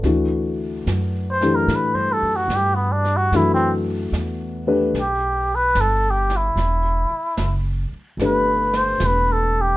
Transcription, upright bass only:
X:1
M:4/4
L:1/8
Q:"Swing" 1/4=74
K:G
V:1 name="Upright bass" clef=bass
D,,2 F,,2 (3A,, G,, F,, G,,2 | F,,2 E,,2 B,,,2 G,,,2 | E,,, z F,,, z G,,,2 E,,,2 |]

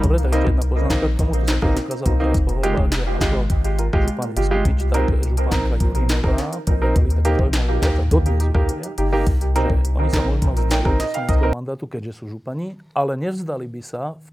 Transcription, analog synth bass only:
X:1
M:4/4
L:1/16
Q:1/4=104
K:Cphr
V:1 name="Analog synth bass" clef=bass
C,,3 C,,3 B,,,2 B,,,3 A,,, z2 C,,2 | F,,,3 F,,,3 A,,,2 A,,,3 A,,, z2 G,,,2 | C,,3 C,,3 B,,,2 B,,,3 A,,, z2 B,,,2 | E,,3 B,,,3 E,,2 E,,3 E,, z2 G,,,2 |
C,,3 C,,3 B,,,2 B,,,3 A,,, z2 C,,2 |]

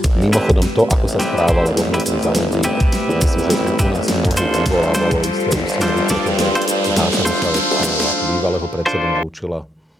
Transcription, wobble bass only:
X:1
M:4/4
L:1/16
Q:"Swing 16ths" 1/4=104
K:Am
V:1 name="Wobble bass" clef=bass
A,,,2 A,,, G,,, z2 A,,,4 A,,,4 A,,,2 | G,,,2 G,,, z2 E,,3 A,,,4 A,,,2 A,,,2 | G,,,2 G,,, F,,, z2 G,,,4 G,,4 G,,2 | F,,,2 F,,, z2 D,,3 z8 |]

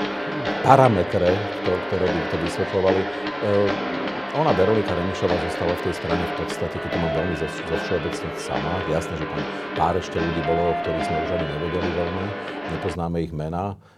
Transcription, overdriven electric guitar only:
X:1
M:4/4
L:1/8
Q:"Swing" 1/4=148
K:Am
V:1 name="Overdriven electric guitar" clef=bass
[F,,C,F,]2 [A,,E,A,]2 [C,G,C] z3 | [F,,C,F,]2 [A,,E,A,]2 [C,G,C] z3 | [G,,D,G,]2 [C,G,C]2 [C,G,C]2 [G,,D,G,]2 | [G,,D,G,]2 [C,G,C]2 [C,G,C]2 [G,,D,G,]2 |
[A,,E,A,] [A,,E,A,] [A,,E,A,] [A,,E,A,] [A,,E,A,] [A,,E,A,] [A,,E,A,] [A,,E,A,] | [G,,D,G,] [G,,D,G,] [G,,D,G,] [G,,D,G,] [G,,D,G,] [G,,D,G,] [G,,D,G,] [G,,D,G,] | [D,A,D] [D,A,D] [D,A,D] [F,,C,F,] [F,,C,F,] [F,,C,F,] [F,,C,F,] [F,,C,F,] | [G,,D,G,] [G,,D,G,] [G,,D,G,] [G,,D,G,] [D,A,D] [D,A,D] [D,A,D] [D,A,D] |]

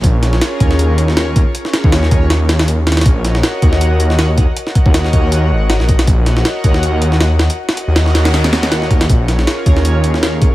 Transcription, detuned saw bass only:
X:1
M:4/4
L:1/16
Q:"Swing 16ths" 1/4=159
K:Ebdor
V:1 name="Detuned saw bass" clef=bass
B,,,4 z2 E,,8- E,, z | z3 E,,3 E,,8 E,,2 | B,,,4 z2 E,,8- E,, z | z3 E,,3 E,,4 A,,,3 B,,,3 |
B,,,4 z2 E,,8- E,, z | z3 E,,3 E,,8 E,,2 | B,,,4 z2 E,,8- E,, z |]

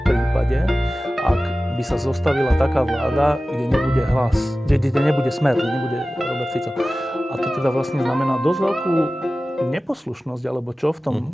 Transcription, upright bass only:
X:1
M:4/4
L:1/8
Q:"Swing" 1/4=98
K:Cm
V:1 name="Upright bass" clef=bass
B,,,4 F,,2 F,,2 | E,,4 C,, B,, =A,, G,, | [K:F] z8 | z8 |]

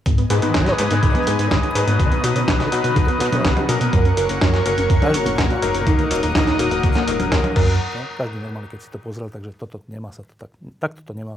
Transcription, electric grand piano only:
X:1
M:4/4
L:1/16
Q:1/4=124
K:G#dor
V:1 name="Electric grand piano"
z2 [G,,G,B,DB] [G,,G,B,DB]3 [G,,G,B,DB]4 [G,,G,B,DB]4 [B,,F,B,DB]2- | [B,,F,B,DB]2 [B,,F,B,DB] [B,,F,B,DB]3 [B,,F,B,DB]4 [B,,F,B,DB]4 [F,A,CA]2- | [F,A,CA]2 [F,A,CA] [F,A,CA]3 [F,A,CA]4 [F,A,CA]4 [F,A,DA]2- | [F,A,DA]2 [F,A,DA] [F,A,DA]3 [F,A,DA]4 [F,A,DA]4 [F,A,CA]2 |
z16 |]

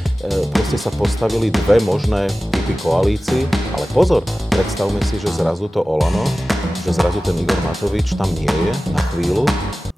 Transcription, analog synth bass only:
X:1
M:4/4
L:1/16
Q:1/4=121
K:Cmix
V:1 name="Analog synth bass" clef=bass
z2 D,, D,, z D,, z D,, z2 A,,, A,,, z D,, z D,, | z2 A,,, A,,, z C,, z C,, z2 E,, E,, z A,,, z A,,, | z2 A,,, A,,, z A,,, z A,,, z2 E,, E,, z4 | z2 C,, C,, z E,, z E,, z2 G,,, G,,, z C,, z C,, |
z2 G,,, G,,, z G,,, z G,,, z2 D,, D,, z G,,, z G,,, |]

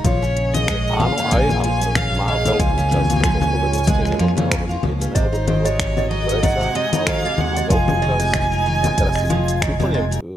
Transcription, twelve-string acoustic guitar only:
X:1
M:4/4
L:1/16
Q:"Swing 16ths" 1/4=94
K:Db
V:1 name="Twelve-string acoustic guitar" clef=bass
F, D,3 A,2 F, D, D, F F, D,3 A,2 | F, D, D, F F, D,3 A,2 F, D, D, F F, D, | C, E E, C,3 G,2 E, C, C, E E, C,3 | F,2 E, C, C, E E, C,3 F,2 E, C, C, E |]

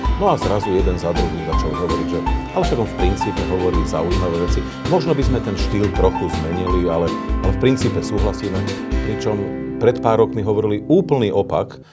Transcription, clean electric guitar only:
X:1
M:4/4
L:1/8
Q:"Swing" 1/4=162
K:C
V:1 name="Clean electric guitar" clef=bass
[G,,D,] [G,,D,] [G,,D,] [G,,D,] [G,,E,] [G,,E,] [G,,D,] [G,,D,] | [F,,C,] [F,,C,] [F,,C,] [F,,C,] [F,,D,] [F,,D,] [F,,C,] [F,,C,] | [C,G,] [C,G,] [C,G,] [C,G,] [C,A,] [C,A,] [C,G,] [C,G,] | G, [C,G,] [C,G,] [C,G,] [C,A,] [C,A,] [C,G,] [C,G,] |
[C,G,] [C,G,] [C,A,] [C,A,] [C,G,] [C,G,] [C,A,] [C,A,] | [C,G,] [C,G,] [C,A,] [C,A,] [C,G,] [C,G,] [C,A,] [C,A,] | [C,G,CE]8- | [C,G,CE]8 |]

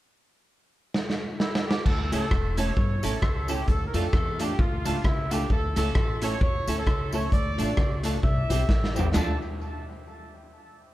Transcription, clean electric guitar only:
X:1
M:4/4
L:1/8
Q:"Swing" 1/4=132
K:Dm
V:1 name="Clean electric guitar"
z8 | z [A,^CEA] z [A,CEA] z [A,CEA] z [A,CEA] | z [A,DFA] z [A,DFA] z [A,DFA] z [A,DFA] | z [A,^CEA] z [A,CEA] z [A,CEA] z [A,CEA] |
z [A,DFA] z [A,DFA] z [G,CEG] z [G,CEG] | [F,A,DF] z6 z |]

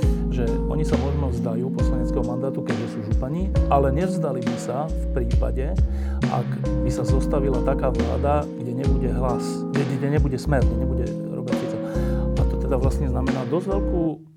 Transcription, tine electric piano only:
X:1
M:4/4
L:1/8
Q:"Swing 16ths" 1/4=68
K:Ab
V:1 name="Tine electric piano"
A [DB]2 z [Ec]4 | [_Fd]6- [Fd] [Ec] | [Ec] [DB]3 A [CA]3 | [_Fc]2 [Fd] [=Fc] [DB]3 [Ec] |]
V:2 name="Tine electric piano" clef=bass
[F,B,C]3 [F,B,C] z4 | [_F,A,D]3 z3 [C,D,A,]2 | [F,B,C] z3 [F,B,C] z3 | [_F,A,D]3 [D,A,C]4- [D,A,C] |]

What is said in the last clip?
že oni sa možno vzdajú poslaneckého mandátu, keďže sú župani, ale nevzdali by sa v prípade, ak by sa zostavila taká vláda, kde nebude hlas, kde, kde nebude smer, kde nebude Robert Fico. A to teda vlastne znamená dosť veľkú